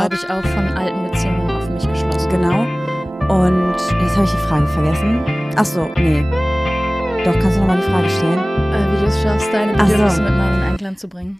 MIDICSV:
0, 0, Header, 1, 6, 480
1, 0, Start_track
1, 0, Key_signature, -1, "minor"
1, 0, Tempo, 691244
1, 305, Time_signature, 4, 2, 24, 8
1, 7475, End_track
2, 0, Start_track
2, 0, Title_t, "Tonewheel organ"
2, 0, Program_c, 0, 16
2, 308, Note_on_c, 0, 53, 68
2, 310, Note_on_c, 0, 57, 60
2, 316, Note_on_c, 0, 60, 61
2, 320, Note_on_c, 0, 64, 75
2, 2944, Note_on_c, 0, 81, 59
2, 3068, Note_off_c, 0, 81, 0
2, 3077, Note_on_c, 0, 79, 61
2, 3178, Note_off_c, 0, 79, 0
2, 3178, Note_on_c, 0, 77, 60
2, 3305, Note_off_c, 0, 77, 0
2, 3325, Note_on_c, 0, 76, 64
2, 3545, Note_off_c, 0, 76, 0
2, 3564, Note_on_c, 0, 74, 63
2, 3662, Note_off_c, 0, 74, 0
2, 3670, Note_on_c, 0, 77, 59
2, 3791, Note_off_c, 0, 77, 0
2, 3802, Note_on_c, 0, 74, 62
2, 4120, Note_off_c, 0, 53, 0
2, 4121, Note_off_c, 0, 57, 0
2, 4124, Note_off_c, 0, 74, 0
2, 4125, Note_off_c, 0, 60, 0
2, 4126, Note_off_c, 0, 64, 0
2, 4136, Note_on_c, 0, 53, 71
2, 4140, Note_on_c, 0, 57, 67
2, 4141, Note_on_c, 0, 60, 63
2, 4146, Note_on_c, 0, 76, 81
2, 7475, Note_off_c, 0, 53, 0
2, 7475, Note_off_c, 0, 57, 0
2, 7475, Note_off_c, 0, 60, 0
2, 7475, Note_off_c, 0, 76, 0
2, 7475, End_track
3, 0, Start_track
3, 0, Title_t, "Tenor saxophone"
3, 0, Program_c, 1, 66
3, 75, Note_on_c, 1, 65, 68
3, 522, Note_off_c, 1, 65, 0
3, 549, Note_on_c, 1, 69, 73
3, 771, Note_off_c, 1, 69, 0
3, 796, Note_on_c, 1, 69, 70
3, 1014, Note_off_c, 1, 69, 0
3, 1029, Note_on_c, 1, 67, 72
3, 1137, Note_off_c, 1, 67, 0
3, 1273, Note_on_c, 1, 69, 91
3, 1722, Note_off_c, 1, 69, 0
3, 1752, Note_on_c, 1, 72, 83
3, 1973, Note_off_c, 1, 72, 0
3, 1996, Note_on_c, 1, 72, 79
3, 2102, Note_off_c, 1, 72, 0
3, 2228, Note_on_c, 1, 74, 108
3, 3879, Note_off_c, 1, 74, 0
3, 4389, Note_on_c, 1, 72, 112
3, 4863, Note_on_c, 1, 69, 103
3, 4874, Note_off_c, 1, 72, 0
3, 5333, Note_off_c, 1, 69, 0
3, 5338, Note_on_c, 1, 67, 101
3, 5793, Note_off_c, 1, 67, 0
3, 5809, Note_on_c, 1, 67, 90
3, 6288, Note_on_c, 1, 69, 110
3, 6299, Note_off_c, 1, 67, 0
3, 6761, Note_on_c, 1, 67, 89
3, 6771, Note_off_c, 1, 69, 0
3, 7004, Note_on_c, 1, 65, 98
3, 7015, Note_off_c, 1, 67, 0
3, 7475, Note_off_c, 1, 65, 0
3, 7475, End_track
4, 0, Start_track
4, 0, Title_t, "Clean electric guitar"
4, 0, Program_c, 2, 27
4, 302, Note_on_c, 2, 53, 74
4, 307, Note_on_c, 2, 57, 72
4, 313, Note_on_c, 2, 60, 70
4, 319, Note_on_c, 2, 65, 81
4, 457, Note_off_c, 2, 53, 0
4, 460, Note_off_c, 2, 57, 0
4, 463, Note_off_c, 2, 60, 0
4, 466, Note_off_c, 2, 65, 0
4, 785, Note_on_c, 2, 53, 71
4, 791, Note_on_c, 2, 57, 65
4, 796, Note_on_c, 2, 60, 76
4, 799, Note_on_c, 2, 65, 78
4, 939, Note_off_c, 2, 53, 0
4, 942, Note_off_c, 2, 57, 0
4, 944, Note_off_c, 2, 60, 0
4, 946, Note_off_c, 2, 65, 0
4, 1737, Note_on_c, 2, 53, 63
4, 1742, Note_on_c, 2, 57, 72
4, 1748, Note_on_c, 2, 60, 81
4, 1751, Note_on_c, 2, 65, 74
4, 1895, Note_off_c, 2, 53, 0
4, 1898, Note_off_c, 2, 57, 0
4, 1901, Note_off_c, 2, 60, 0
4, 1902, Note_off_c, 2, 65, 0
4, 2696, Note_on_c, 2, 53, 71
4, 2700, Note_on_c, 2, 57, 70
4, 2706, Note_on_c, 2, 60, 73
4, 2710, Note_on_c, 2, 65, 76
4, 2855, Note_off_c, 2, 53, 0
4, 2857, Note_off_c, 2, 57, 0
4, 2860, Note_off_c, 2, 60, 0
4, 2862, Note_off_c, 2, 65, 0
4, 3418, Note_on_c, 2, 53, 58
4, 3426, Note_on_c, 2, 57, 58
4, 3431, Note_on_c, 2, 60, 59
4, 3440, Note_on_c, 2, 65, 64
4, 3576, Note_off_c, 2, 53, 0
4, 3580, Note_off_c, 2, 57, 0
4, 3583, Note_off_c, 2, 60, 0
4, 3587, Note_off_c, 2, 65, 0
4, 3655, Note_on_c, 2, 53, 75
4, 3662, Note_on_c, 2, 57, 75
4, 3666, Note_on_c, 2, 60, 83
4, 3670, Note_on_c, 2, 65, 93
4, 3814, Note_off_c, 2, 53, 0
4, 3818, Note_off_c, 2, 57, 0
4, 3820, Note_off_c, 2, 60, 0
4, 3822, Note_off_c, 2, 65, 0
4, 4136, Note_on_c, 2, 53, 71
4, 4143, Note_on_c, 2, 57, 71
4, 4147, Note_on_c, 2, 60, 83
4, 4151, Note_on_c, 2, 65, 77
4, 4295, Note_off_c, 2, 53, 0
4, 4299, Note_off_c, 2, 57, 0
4, 4300, Note_off_c, 2, 60, 0
4, 4302, Note_off_c, 2, 65, 0
4, 4621, Note_on_c, 2, 53, 82
4, 4626, Note_on_c, 2, 57, 78
4, 4628, Note_on_c, 2, 60, 81
4, 4633, Note_on_c, 2, 65, 86
4, 4777, Note_off_c, 2, 53, 0
4, 4780, Note_off_c, 2, 57, 0
4, 4781, Note_off_c, 2, 60, 0
4, 4783, Note_off_c, 2, 65, 0
4, 4991, Note_on_c, 2, 65, 51
4, 5005, Note_on_c, 2, 60, 44
4, 5011, Note_on_c, 2, 57, 43
4, 5129, Note_off_c, 2, 65, 0
4, 5135, Note_off_c, 2, 60, 0
4, 5138, Note_off_c, 2, 57, 0
4, 5577, Note_on_c, 2, 53, 80
4, 5583, Note_on_c, 2, 57, 83
4, 5586, Note_on_c, 2, 60, 73
4, 5591, Note_on_c, 2, 65, 83
4, 5735, Note_off_c, 2, 53, 0
4, 5738, Note_off_c, 2, 57, 0
4, 5739, Note_off_c, 2, 60, 0
4, 5742, Note_off_c, 2, 65, 0
4, 6528, Note_on_c, 2, 53, 75
4, 6536, Note_on_c, 2, 57, 76
4, 6539, Note_on_c, 2, 60, 81
4, 6543, Note_on_c, 2, 65, 88
4, 6690, Note_off_c, 2, 53, 0
4, 6694, Note_off_c, 2, 57, 0
4, 6695, Note_off_c, 2, 60, 0
4, 6697, Note_off_c, 2, 65, 0
4, 6902, Note_on_c, 2, 65, 58
4, 6911, Note_on_c, 2, 60, 46
4, 6920, Note_on_c, 2, 57, 47
4, 7042, Note_off_c, 2, 65, 0
4, 7047, Note_off_c, 2, 60, 0
4, 7051, Note_off_c, 2, 57, 0
4, 7475, End_track
5, 0, Start_track
5, 0, Title_t, "Fingered electric bass"
5, 0, Program_c, 3, 33
5, 308, Note_on_c, 3, 38, 76
5, 519, Note_off_c, 3, 38, 0
5, 786, Note_on_c, 3, 33, 77
5, 1210, Note_off_c, 3, 33, 0
5, 1271, Note_on_c, 3, 38, 84
5, 1694, Note_off_c, 3, 38, 0
5, 1751, Note_on_c, 3, 50, 70
5, 2078, Note_off_c, 3, 50, 0
5, 2233, Note_on_c, 3, 38, 85
5, 2443, Note_off_c, 3, 38, 0
5, 2711, Note_on_c, 3, 33, 87
5, 3133, Note_off_c, 3, 33, 0
5, 3188, Note_on_c, 3, 38, 84
5, 3612, Note_off_c, 3, 38, 0
5, 3662, Note_on_c, 3, 50, 77
5, 3993, Note_off_c, 3, 50, 0
5, 4146, Note_on_c, 3, 38, 88
5, 4624, Note_off_c, 3, 38, 0
5, 4624, Note_on_c, 3, 36, 86
5, 5049, Note_off_c, 3, 36, 0
5, 5101, Note_on_c, 3, 33, 95
5, 5315, Note_off_c, 3, 33, 0
5, 5468, Note_on_c, 3, 43, 74
5, 5684, Note_off_c, 3, 43, 0
5, 5954, Note_on_c, 3, 38, 79
5, 6262, Note_off_c, 3, 38, 0
5, 6294, Note_on_c, 3, 38, 83
5, 6510, Note_off_c, 3, 38, 0
5, 6770, Note_on_c, 3, 38, 69
5, 7105, Note_off_c, 3, 38, 0
5, 7142, Note_on_c, 3, 36, 92
5, 7475, Note_off_c, 3, 36, 0
5, 7475, End_track
6, 0, Start_track
6, 0, Title_t, "Muted fingered electric bass strokes"
6, 2122, Note_on_c, 9, 29, 34
6, 2192, Note_off_c, 9, 29, 0
6, 4038, Note_on_c, 9, 29, 34
6, 4107, Note_off_c, 9, 29, 0
6, 7475, End_track
0, 0, End_of_file